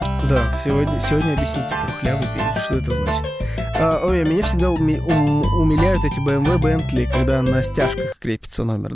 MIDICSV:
0, 0, Header, 1, 5, 480
1, 0, Start_track
1, 0, Tempo, 338409
1, 30, Time_signature, 4, 2, 24, 8
1, 11523, End_track
2, 0, Start_track
2, 0, Title_t, "Steel-string acoustic guitar"
2, 0, Program_c, 0, 25
2, 31, Note_on_c, 0, 76, 89
2, 754, Note_off_c, 0, 76, 0
2, 1708, Note_on_c, 0, 80, 108
2, 1946, Note_off_c, 0, 80, 0
2, 1946, Note_on_c, 0, 81, 110
2, 2181, Note_off_c, 0, 81, 0
2, 2186, Note_on_c, 0, 77, 116
2, 2418, Note_off_c, 0, 77, 0
2, 2423, Note_on_c, 0, 76, 92
2, 2660, Note_off_c, 0, 76, 0
2, 2665, Note_on_c, 0, 79, 120
2, 2896, Note_off_c, 0, 79, 0
2, 2902, Note_on_c, 0, 77, 100
2, 3141, Note_off_c, 0, 77, 0
2, 3150, Note_on_c, 0, 79, 127
2, 3373, Note_off_c, 0, 79, 0
2, 3378, Note_on_c, 0, 76, 93
2, 3620, Note_off_c, 0, 76, 0
2, 3627, Note_on_c, 0, 75, 113
2, 3858, Note_off_c, 0, 75, 0
2, 3868, Note_on_c, 0, 74, 86
2, 4105, Note_off_c, 0, 74, 0
2, 4114, Note_on_c, 0, 71, 107
2, 4341, Note_off_c, 0, 71, 0
2, 4346, Note_on_c, 0, 69, 81
2, 4593, Note_off_c, 0, 69, 0
2, 4593, Note_on_c, 0, 72, 98
2, 4821, Note_off_c, 0, 72, 0
2, 4826, Note_on_c, 0, 74, 80
2, 5064, Note_off_c, 0, 74, 0
2, 5072, Note_on_c, 0, 76, 113
2, 5310, Note_off_c, 0, 76, 0
2, 5310, Note_on_c, 0, 77, 103
2, 5540, Note_off_c, 0, 77, 0
2, 5546, Note_on_c, 0, 78, 101
2, 5783, Note_off_c, 0, 78, 0
2, 5783, Note_on_c, 0, 77, 100
2, 6022, Note_off_c, 0, 77, 0
2, 6030, Note_on_c, 0, 74, 107
2, 6172, Note_off_c, 0, 74, 0
2, 6511, Note_on_c, 0, 80, 112
2, 6747, Note_off_c, 0, 80, 0
2, 6747, Note_on_c, 0, 81, 117
2, 6984, Note_off_c, 0, 81, 0
2, 7001, Note_on_c, 0, 74, 67
2, 7223, Note_off_c, 0, 74, 0
2, 7228, Note_on_c, 0, 77, 104
2, 7465, Note_off_c, 0, 77, 0
2, 7472, Note_on_c, 0, 81, 104
2, 7700, Note_off_c, 0, 81, 0
2, 7706, Note_on_c, 0, 83, 110
2, 8381, Note_off_c, 0, 83, 0
2, 8432, Note_on_c, 0, 81, 115
2, 8661, Note_off_c, 0, 81, 0
2, 8669, Note_on_c, 0, 79, 103
2, 8902, Note_off_c, 0, 79, 0
2, 8908, Note_on_c, 0, 81, 109
2, 9139, Note_off_c, 0, 81, 0
2, 9148, Note_on_c, 0, 79, 114
2, 9385, Note_off_c, 0, 79, 0
2, 9391, Note_on_c, 0, 77, 105
2, 9621, Note_off_c, 0, 77, 0
2, 9626, Note_on_c, 0, 76, 89
2, 9864, Note_off_c, 0, 76, 0
2, 9872, Note_on_c, 0, 74, 100
2, 10101, Note_off_c, 0, 74, 0
2, 10101, Note_on_c, 0, 72, 94
2, 10341, Note_off_c, 0, 72, 0
2, 10347, Note_on_c, 0, 71, 97
2, 10578, Note_off_c, 0, 71, 0
2, 10584, Note_on_c, 0, 72, 108
2, 10823, Note_off_c, 0, 72, 0
2, 10829, Note_on_c, 0, 64, 49
2, 11059, Note_off_c, 0, 64, 0
2, 11065, Note_on_c, 0, 67, 96
2, 11303, Note_off_c, 0, 67, 0
2, 11309, Note_on_c, 0, 72, 101
2, 11523, Note_off_c, 0, 72, 0
2, 11523, End_track
3, 0, Start_track
3, 0, Title_t, "Mandolin"
3, 0, Program_c, 1, 25
3, 496, Note_on_c, 1, 60, 80
3, 504, Note_on_c, 1, 64, 86
3, 510, Note_on_c, 1, 72, 97
3, 516, Note_on_c, 1, 79, 100
3, 633, Note_off_c, 1, 60, 0
3, 637, Note_off_c, 1, 64, 0
3, 640, Note_off_c, 1, 72, 0
3, 643, Note_off_c, 1, 79, 0
3, 1456, Note_on_c, 1, 60, 96
3, 1466, Note_on_c, 1, 64, 108
3, 1472, Note_on_c, 1, 72, 113
3, 1477, Note_on_c, 1, 79, 108
3, 1593, Note_off_c, 1, 60, 0
3, 1597, Note_off_c, 1, 64, 0
3, 1600, Note_off_c, 1, 72, 0
3, 1603, Note_off_c, 1, 79, 0
3, 2417, Note_on_c, 1, 57, 83
3, 2424, Note_on_c, 1, 65, 107
3, 2430, Note_on_c, 1, 74, 98
3, 2436, Note_on_c, 1, 81, 106
3, 2553, Note_off_c, 1, 57, 0
3, 2557, Note_off_c, 1, 65, 0
3, 2559, Note_off_c, 1, 74, 0
3, 2562, Note_off_c, 1, 81, 0
3, 3377, Note_on_c, 1, 57, 107
3, 3383, Note_on_c, 1, 65, 115
3, 3390, Note_on_c, 1, 74, 119
3, 3396, Note_on_c, 1, 81, 123
3, 3513, Note_off_c, 1, 57, 0
3, 3516, Note_off_c, 1, 65, 0
3, 3519, Note_off_c, 1, 74, 0
3, 3522, Note_off_c, 1, 81, 0
3, 4338, Note_on_c, 1, 57, 87
3, 4346, Note_on_c, 1, 65, 90
3, 4351, Note_on_c, 1, 74, 92
3, 4357, Note_on_c, 1, 81, 107
3, 4473, Note_off_c, 1, 57, 0
3, 4477, Note_off_c, 1, 65, 0
3, 4480, Note_off_c, 1, 74, 0
3, 4483, Note_off_c, 1, 81, 0
3, 5297, Note_on_c, 1, 57, 103
3, 5307, Note_on_c, 1, 65, 102
3, 5310, Note_on_c, 1, 74, 92
3, 5317, Note_on_c, 1, 81, 114
3, 5433, Note_off_c, 1, 57, 0
3, 5438, Note_off_c, 1, 65, 0
3, 5440, Note_off_c, 1, 74, 0
3, 5443, Note_off_c, 1, 81, 0
3, 6256, Note_on_c, 1, 57, 83
3, 6263, Note_on_c, 1, 65, 92
3, 6269, Note_on_c, 1, 74, 88
3, 6276, Note_on_c, 1, 81, 91
3, 6393, Note_off_c, 1, 57, 0
3, 6396, Note_off_c, 1, 65, 0
3, 6399, Note_off_c, 1, 74, 0
3, 6403, Note_off_c, 1, 81, 0
3, 7215, Note_on_c, 1, 57, 101
3, 7225, Note_on_c, 1, 65, 115
3, 7231, Note_on_c, 1, 74, 117
3, 7238, Note_on_c, 1, 81, 115
3, 7352, Note_off_c, 1, 57, 0
3, 7357, Note_off_c, 1, 65, 0
3, 7360, Note_off_c, 1, 74, 0
3, 7363, Note_off_c, 1, 81, 0
3, 8180, Note_on_c, 1, 59, 82
3, 8187, Note_on_c, 1, 67, 89
3, 8193, Note_on_c, 1, 74, 101
3, 8200, Note_on_c, 1, 79, 113
3, 8315, Note_off_c, 1, 59, 0
3, 8318, Note_off_c, 1, 67, 0
3, 8321, Note_off_c, 1, 74, 0
3, 8325, Note_off_c, 1, 79, 0
3, 9139, Note_on_c, 1, 59, 105
3, 9148, Note_on_c, 1, 67, 113
3, 9152, Note_on_c, 1, 74, 112
3, 9157, Note_on_c, 1, 79, 106
3, 9274, Note_off_c, 1, 59, 0
3, 9279, Note_off_c, 1, 67, 0
3, 9281, Note_off_c, 1, 74, 0
3, 9283, Note_off_c, 1, 79, 0
3, 10095, Note_on_c, 1, 60, 85
3, 10102, Note_on_c, 1, 64, 87
3, 10108, Note_on_c, 1, 72, 110
3, 10112, Note_on_c, 1, 79, 95
3, 10232, Note_off_c, 1, 60, 0
3, 10235, Note_off_c, 1, 64, 0
3, 10239, Note_off_c, 1, 72, 0
3, 10240, Note_off_c, 1, 79, 0
3, 11053, Note_on_c, 1, 60, 95
3, 11059, Note_on_c, 1, 64, 105
3, 11065, Note_on_c, 1, 72, 97
3, 11070, Note_on_c, 1, 79, 110
3, 11191, Note_off_c, 1, 60, 0
3, 11194, Note_off_c, 1, 64, 0
3, 11197, Note_off_c, 1, 72, 0
3, 11200, Note_off_c, 1, 79, 0
3, 11523, End_track
4, 0, Start_track
4, 0, Title_t, "Five-string banjo"
4, 0, Program_c, 2, 105
4, 26, Note_on_c, 2, 55, 81
4, 272, Note_on_c, 2, 60, 63
4, 513, Note_on_c, 2, 67, 66
4, 703, Note_off_c, 2, 55, 0
4, 750, Note_on_c, 2, 64, 63
4, 941, Note_off_c, 2, 60, 0
4, 988, Note_on_c, 2, 55, 67
4, 1186, Note_off_c, 2, 67, 0
4, 1219, Note_off_c, 2, 64, 0
4, 1236, Note_on_c, 2, 64, 64
4, 1472, Note_on_c, 2, 60, 65
4, 1663, Note_off_c, 2, 55, 0
4, 1719, Note_on_c, 2, 67, 54
4, 1903, Note_off_c, 2, 64, 0
4, 1950, Note_off_c, 2, 60, 0
4, 1952, Note_off_c, 2, 67, 0
4, 1954, Note_on_c, 2, 57, 81
4, 2204, Note_on_c, 2, 62, 61
4, 2431, Note_on_c, 2, 67, 66
4, 2626, Note_off_c, 2, 57, 0
4, 2668, Note_off_c, 2, 62, 0
4, 2685, Note_on_c, 2, 62, 60
4, 2913, Note_on_c, 2, 57, 68
4, 3105, Note_off_c, 2, 67, 0
4, 3136, Note_off_c, 2, 62, 0
4, 3153, Note_on_c, 2, 62, 58
4, 3370, Note_off_c, 2, 62, 0
4, 3387, Note_on_c, 2, 62, 62
4, 3586, Note_off_c, 2, 57, 0
4, 3632, Note_on_c, 2, 67, 60
4, 3867, Note_off_c, 2, 62, 0
4, 3868, Note_off_c, 2, 67, 0
4, 4362, Note_on_c, 2, 57, 67
4, 4369, Note_on_c, 2, 62, 65
4, 4397, Note_off_c, 2, 62, 0
4, 4463, Note_off_c, 2, 57, 0
4, 5319, Note_on_c, 2, 57, 62
4, 5328, Note_on_c, 2, 62, 66
4, 5356, Note_off_c, 2, 62, 0
4, 5422, Note_off_c, 2, 57, 0
4, 6284, Note_on_c, 2, 57, 69
4, 6291, Note_on_c, 2, 62, 67
4, 6320, Note_off_c, 2, 62, 0
4, 6384, Note_off_c, 2, 57, 0
4, 7244, Note_on_c, 2, 57, 72
4, 7253, Note_on_c, 2, 62, 59
4, 7282, Note_off_c, 2, 62, 0
4, 7344, Note_off_c, 2, 57, 0
4, 8199, Note_on_c, 2, 55, 68
4, 8209, Note_on_c, 2, 59, 68
4, 8219, Note_on_c, 2, 62, 69
4, 8304, Note_off_c, 2, 55, 0
4, 8305, Note_off_c, 2, 59, 0
4, 8306, Note_off_c, 2, 62, 0
4, 9159, Note_on_c, 2, 55, 66
4, 9169, Note_on_c, 2, 59, 64
4, 9170, Note_on_c, 2, 62, 63
4, 9262, Note_off_c, 2, 55, 0
4, 9264, Note_off_c, 2, 59, 0
4, 9267, Note_off_c, 2, 62, 0
4, 10118, Note_on_c, 2, 55, 69
4, 10123, Note_on_c, 2, 60, 76
4, 10128, Note_on_c, 2, 64, 68
4, 10221, Note_off_c, 2, 55, 0
4, 10222, Note_off_c, 2, 60, 0
4, 10226, Note_off_c, 2, 64, 0
4, 11073, Note_on_c, 2, 55, 67
4, 11077, Note_on_c, 2, 60, 66
4, 11085, Note_on_c, 2, 64, 63
4, 11178, Note_off_c, 2, 55, 0
4, 11181, Note_off_c, 2, 60, 0
4, 11183, Note_off_c, 2, 64, 0
4, 11523, End_track
5, 0, Start_track
5, 0, Title_t, "Upright bass"
5, 0, Program_c, 3, 32
5, 19, Note_on_c, 3, 36, 90
5, 736, Note_off_c, 3, 36, 0
5, 976, Note_on_c, 3, 31, 92
5, 1694, Note_off_c, 3, 31, 0
5, 1934, Note_on_c, 3, 38, 95
5, 2653, Note_off_c, 3, 38, 0
5, 2901, Note_on_c, 3, 33, 88
5, 3617, Note_off_c, 3, 33, 0
5, 3861, Note_on_c, 3, 38, 86
5, 4577, Note_off_c, 3, 38, 0
5, 4825, Note_on_c, 3, 33, 85
5, 5540, Note_off_c, 3, 33, 0
5, 5786, Note_on_c, 3, 38, 97
5, 6144, Note_off_c, 3, 38, 0
5, 6263, Note_on_c, 3, 36, 79
5, 6674, Note_off_c, 3, 36, 0
5, 6749, Note_on_c, 3, 35, 83
5, 7157, Note_off_c, 3, 35, 0
5, 7229, Note_on_c, 3, 33, 81
5, 7637, Note_off_c, 3, 33, 0
5, 7706, Note_on_c, 3, 31, 94
5, 8064, Note_off_c, 3, 31, 0
5, 8189, Note_on_c, 3, 31, 89
5, 8597, Note_off_c, 3, 31, 0
5, 8669, Note_on_c, 3, 33, 78
5, 9077, Note_off_c, 3, 33, 0
5, 9146, Note_on_c, 3, 35, 88
5, 9555, Note_off_c, 3, 35, 0
5, 9622, Note_on_c, 3, 36, 89
5, 10338, Note_off_c, 3, 36, 0
5, 10580, Note_on_c, 3, 31, 78
5, 11296, Note_off_c, 3, 31, 0
5, 11523, End_track
0, 0, End_of_file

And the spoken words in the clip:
Да, сегодня, сегодня объясните, трухлявый пень, что это значит. А, ой, меня всегда уми- ум- умиляют эти BMW Bentley, когда на стяжках крепится номер,